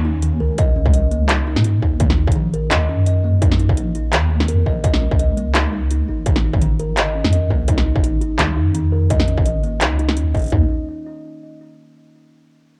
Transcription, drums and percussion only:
0.22 closed hi-hat medium
0.58 kick loud
0.58 closed hi-hat medium
0.86 kick loud
0.94 closed hi-hat medium
1.11 closed hi-hat soft
1.29 clap loud
1.29 closed hi-hat medium
1.56 snare medium
1.64 closed hi-hat medium
1.82 kick medium
2.00 kick loud
2.00 closed hi-hat medium
2.10 snare medium
2.27 kick loud
2.32 closed hi-hat medium
2.54 closed hi-hat soft
2.71 clap loud
2.71 snare soft
2.71 closed hi-hat medium
3.06 closed hi-hat medium
3.42 kick loud
3.42 closed hi-hat medium
3.52 snare soft
3.60 closed hi-hat soft
3.69 kick loud
3.77 closed hi-hat medium
3.95 closed hi-hat soft
4.13 clap loud
4.13 closed hi-hat medium
4.40 snare medium
4.48 closed hi-hat medium
4.66 kick medium
4.84 kick loud
4.84 closed hi-hat medium
4.94 snare medium
5.11 kick loud
5.19 closed hi-hat medium
5.37 closed hi-hat soft
5.55 clap loud
5.55 snare soft
5.55 closed hi-hat medium
5.91 closed hi-hat medium
6.26 kick loud
6.26 closed hi-hat medium
6.36 snare medium
6.53 kick loud
6.61 closed hi-hat medium
6.79 closed hi-hat soft
6.97 clap loud
6.97 closed hi-hat medium
7.24 snare medium
7.32 closed hi-hat medium
7.50 kick medium
7.68 kick loud
7.68 closed hi-hat medium
7.78 snare medium
7.95 kick medium
8.04 closed hi-hat medium
8.21 closed hi-hat soft
8.39 clap loud
8.39 snare soft
8.39 closed hi-hat medium
8.75 closed hi-hat medium
9.10 kick loud
9.10 closed hi-hat medium
9.20 snare medium
9.28 closed hi-hat soft
9.38 kick loud
9.46 closed hi-hat medium
9.64 closed hi-hat soft
9.81 clap loud
9.81 closed hi-hat medium
9.99 closed hi-hat soft
10.09 snare medium
10.17 closed hi-hat medium
10.35 kick medium
10.35 closed hi-hat soft
10.37 closed hi-hat soft
10.39 closed hi-hat soft
10.42 closed hi-hat soft
10.44 closed hi-hat soft
10.46 closed hi-hat soft
10.48 closed hi-hat soft
10.50 kick loud
10.50 closed hi-hat soft
10.50 floor tom loud

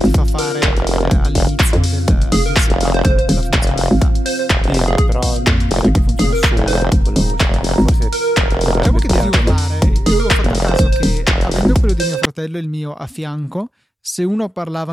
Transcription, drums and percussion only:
0.14 kick loud
0.14 closed hi-hat medium
0.28 closed hi-hat medium
0.39 open hi-hat loud
0.63 kick loud
0.63 clap loud
0.63 closed hi-hat medium
0.77 closed hi-hat medium
0.87 open hi-hat loud
1.01 closed hi-hat soft
1.11 kick loud
1.11 closed hi-hat medium
1.25 closed hi-hat medium
1.35 kick medium
1.35 open hi-hat loud
1.49 closed hi-hat soft
1.59 kick loud
1.59 clap loud
1.59 closed hi-hat medium
1.73 closed hi-hat medium
1.84 open hi-hat loud
2.08 kick loud
2.08 closed hi-hat medium
2.22 closed hi-hat medium
2.32 open hi-hat loud
2.56 kick loud
2.56 clap loud
2.56 closed hi-hat medium
2.70 closed hi-hat medium
2.81 open hi-hat loud
2.94 closed hi-hat soft
3.05 kick loud
3.05 closed hi-hat medium
3.19 closed hi-hat soft
3.29 open hi-hat loud
3.43 closed hi-hat soft
3.53 kick loud
3.53 clap loud
3.53 closed hi-hat medium
3.67 closed hi-hat medium
3.78 open hi-hat loud
4.01 kick loud
4.01 closed hi-hat medium
4.15 closed hi-hat soft
4.26 open hi-hat loud
4.50 kick loud
4.50 clap loud
4.50 closed hi-hat medium
4.64 closed hi-hat soft
4.74 open hi-hat loud
4.98 kick loud
4.98 closed hi-hat medium
5.12 closed hi-hat soft
5.22 kick medium
5.22 open hi-hat loud
5.36 closed hi-hat soft
5.47 kick loud
5.47 clap loud
5.47 closed hi-hat medium
5.60 closed hi-hat medium
5.71 open hi-hat loud
5.85 closed hi-hat soft
5.95 kick loud
5.95 closed hi-hat medium
6.09 closed hi-hat medium
6.19 open hi-hat loud
6.43 kick loud
6.43 clap loud
6.43 closed hi-hat medium
6.57 closed hi-hat soft
6.68 open hi-hat loud
6.81 closed hi-hat soft
6.92 kick loud
6.92 closed hi-hat medium
7.06 closed hi-hat soft
7.16 open hi-hat loud
7.30 closed hi-hat soft
7.40 kick loud
7.40 clap loud
7.40 closed hi-hat medium
7.54 closed hi-hat medium
7.64 open hi-hat loud
7.88 kick loud
7.88 closed hi-hat medium
8.02 closed hi-hat medium
8.13 open hi-hat loud
8.37 kick loud
8.37 clap loud
8.37 closed hi-hat medium
8.50 closed hi-hat medium
8.61 open hi-hat loud
8.75 closed hi-hat soft
8.85 kick loud
8.85 closed hi-hat medium
8.99 closed hi-hat medium
9.09 kick medium
9.09 open hi-hat loud
9.23 closed hi-hat soft
9.34 kick loud
9.34 clap loud
9.34 closed hi-hat medium
9.47 closed hi-hat medium
9.58 open hi-hat loud
9.82 kick loud
9.82 closed hi-hat medium
9.96 closed hi-hat medium
10.06 open hi-hat loud
10.30 kick loud
10.30 clap loud
10.30 closed hi-hat medium
10.44 closed hi-hat medium
10.55 open hi-hat loud
10.68 closed hi-hat soft
10.79 kick loud
10.79 closed hi-hat medium
10.93 closed hi-hat medium
11.03 open hi-hat loud
11.17 closed hi-hat soft
11.27 kick loud
11.27 clap loud
11.27 closed hi-hat medium
11.41 closed hi-hat medium
11.51 open hi-hat loud
11.76 kick loud
11.76 closed hi-hat medium
11.89 closed hi-hat medium
12.00 open hi-hat loud
12.14 closed hi-hat soft

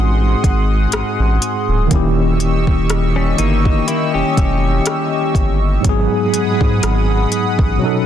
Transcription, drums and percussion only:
0.44 kick medium
0.44 closed hi-hat medium
0.92 cross-stick loud
0.92 closed hi-hat medium
1.42 closed hi-hat medium
1.91 kick loud
1.91 closed hi-hat medium
2.40 closed hi-hat medium
2.67 kick medium
2.90 cross-stick loud
2.90 closed hi-hat medium
3.38 closed hi-hat medium
3.65 kick loud
3.88 closed hi-hat medium
4.37 kick medium
4.37 closed hi-hat medium
4.86 cross-stick loud
4.86 closed hi-hat medium
5.35 kick medium
5.35 closed hi-hat medium
5.84 kick loud
5.84 closed hi-hat medium
6.34 closed hi-hat medium
6.61 kick loud
6.83 cross-stick loud
6.83 closed hi-hat medium
7.32 closed hi-hat medium
7.59 kick medium

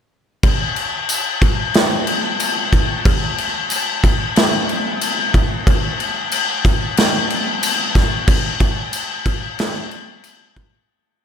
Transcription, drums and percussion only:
0.43 kick loud
0.43 crash medium
0.76 crash medium
1.09 tambourine loud
1.09 crash medium
1.42 kick medium
1.42 crash medium
1.74 snare loud
1.74 crash medium
2.07 crash medium
2.40 tambourine loud
2.40 crash medium
2.73 kick medium
2.73 crash medium
3.05 kick loud
3.05 crash medium
3.38 crash medium
3.70 tambourine loud
3.70 crash medium
4.04 kick medium
4.04 crash medium
4.36 snare loud
4.36 crash medium
4.69 crash medium
5.01 tambourine medium
5.01 crash medium
5.34 kick medium
5.34 crash medium
5.67 kick loud
5.67 crash medium
6.00 crash medium
6.32 tambourine medium
6.32 crash medium
6.65 kick medium
6.65 crash medium
6.97 snare loud
6.97 crash medium
7.30 crash medium
7.63 tambourine loud
7.63 crash medium
7.95 kick medium
7.95 snare soft
7.95 crash medium
8.28 kick loud
8.28 crash medium
8.60 kick medium
8.60 crash medium
8.93 tambourine loud
8.93 crash medium
9.26 kick medium
9.26 crash medium
9.59 snare loud
9.59 crash medium
9.91 crash medium
10.24 tambourine loud
10.24 crash medium
10.56 kick medium
10.56 crash medium

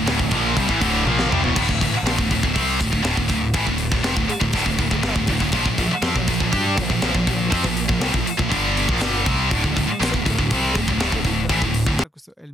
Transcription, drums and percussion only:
0.07 snare loud
0.07 open hi-hat medium
0.19 kick medium
0.31 kick medium
0.31 open hi-hat medium
0.57 kick loud
0.57 open hi-hat medium
0.69 kick medium
0.82 kick medium
0.82 open hi-hat medium
1.07 high tom medium
1.19 snare medium
1.32 mid tom medium
1.44 floor tom medium
1.56 kick loud
1.56 crash loud
1.69 kick medium
1.81 kick medium
1.81 open hi-hat medium
2.07 snare loud
2.07 open hi-hat medium
2.19 kick medium
2.31 kick medium
2.31 open hi-hat medium
2.43 kick medium
2.56 kick medium
2.56 open hi-hat medium
2.81 kick medium
2.81 open hi-hat medium
2.93 kick medium
3.05 snare loud
3.05 open hi-hat medium
3.17 kick medium
3.29 kick medium
3.29 open hi-hat medium
3.54 kick loud
3.54 open hi-hat medium
3.67 kick medium
3.78 open hi-hat medium
3.92 kick medium
4.04 snare loud
4.04 open hi-hat medium
4.17 kick medium
4.30 open hi-hat medium
4.41 kick medium
4.53 kick medium
4.53 open hi-hat medium
4.66 kick medium
4.79 kick medium
4.79 open hi-hat medium
4.91 kick medium
5.03 snare loud
5.03 open hi-hat medium
5.16 kick medium
5.27 kick medium
5.27 open hi-hat medium
5.40 kick medium
5.52 kick loud
5.52 open hi-hat medium
5.66 kick medium
5.78 kick medium
5.78 open hi-hat medium
6.02 snare loud
6.02 open hi-hat medium
6.16 kick medium
6.28 kick medium
6.28 open hi-hat medium
6.40 kick medium
6.53 kick medium
6.53 open hi-hat medium
6.78 kick medium
6.78 open hi-hat medium
6.90 kick medium
7.02 snare loud
7.02 open hi-hat medium
7.15 kick medium
7.27 kick medium
7.27 open hi-hat medium
7.52 kick loud
7.52 open hi-hat medium
7.64 kick medium
7.77 open hi-hat medium
7.89 kick medium
8.01 snare loud
8.01 open hi-hat medium
8.14 kick medium
8.27 open hi-hat medium
8.39 kick medium
8.52 kick medium
8.52 open hi-hat medium
8.77 open hi-hat medium
8.89 kick loud
9.01 snare loud
9.01 open hi-hat medium
9.26 kick loud
9.26 open hi-hat medium
9.51 kick loud
9.51 open hi-hat medium
9.64 kick medium
9.77 kick medium
9.77 open hi-hat medium
10.03 snare loud
10.03 open hi-hat medium
10.14 kick medium
10.26 kick medium
10.26 open hi-hat medium
10.39 kick medium
10.51 kick medium
10.51 open hi-hat medium
10.75 kick medium
10.75 open hi-hat medium
10.88 kick medium
11.00 snare loud
11.00 open hi-hat medium
11.12 kick medium
11.25 kick medium
11.25 open hi-hat medium
11.49 kick loud
11.49 open hi-hat medium
11.62 kick medium
11.74 open hi-hat medium
11.86 kick medium
11.99 snare loud
11.99 open hi-hat medium

